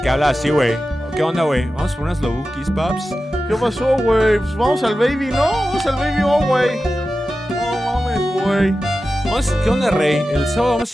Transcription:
Already playing: F4
0.02 A#1 D5, high conga
0.24 A#1 D4, high conga
0.47 F4, high conga
0.58 A#1
0.69 D4, high conga
0.91 D2, high conga
1.12 D3 F#4, high conga
1.35 D4, high conga
1.57 D2, high conga
1.78 G1 D4, high conga
2.00 G1, high conga
2.23 F4, high conga
2.34 C2
2.45 D4, high conga
2.67 D2, high conga, low conga
2.88 D3 F#4, high conga, low conga
3.11 D5, high conga
3.33 D2 F4, high conga
3.55 A#1, high conga
3.76 A#1 D4, high conga
3.98 F4, high conga
4.09 A#1
4.20 D4, high conga
4.42 D2, high conga
4.64 D3 F#4, high conga
4.86 D4, high conga
5.08 D2, high conga
5.30 G1 D4 F5, high conga
5.52 G1 G5, high conga
5.74 F4, high conga
5.86 G1
5.96 D4 F#5, high conga
6.18 D2, high conga, low conga
6.40 D3 F#4 C5, high conga, low conga
6.62 D5, high conga
6.84 D2 F4, high conga
7.06 A#1 D5, high conga
7.28 A#1 D4 D#5, high conga
7.50 F4 F5, high conga
7.61 A#1
7.72 D4 G5, high conga
7.94 D2 F#5, high conga
8.16 D3 F#4, high conga
8.38 D4
8.45 low conga
8.60 D2, low conga
8.82 G1 D4 F5, high conga
9.03 G1 G5, high conga
9.25 F4 F5, high conga
9.36 G1
9.47 D4 C5, high conga
9.69 D2, high conga, low conga
9.91 D3 F#4 D5, high conga, low conga
10.13 D5, high conga
10.35 D2 F4 D#5, high conga
10.57 A#1 D5, high conga
10.79 A#1 D4, high conga

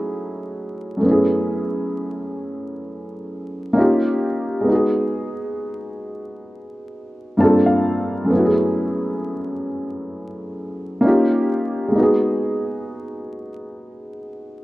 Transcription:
Already playing: F#3 A3 C#4 D#4 E4 F#4 G#4
0.97 F#2 A3
1.03 B3 C#4
1.09 E4 G#4
3.73 A#3 C#4 D#4
3.79 F4 G4
4.61 G#3 B3
4.68 D#4 F#4
4.75 G#4
7.37 G2 A#3 C4 A5
7.41 D4 F4 A4
7.66 F5
8.25 F#2 A3
8.30 B3 C#4
8.36 E4 F#4
8.45 G#4
11.01 A#3 C#4 D#4
11.06 F4 G4
11.88 G#3 A#3
11.95 B3 D#4 F#4
12.03 G#4

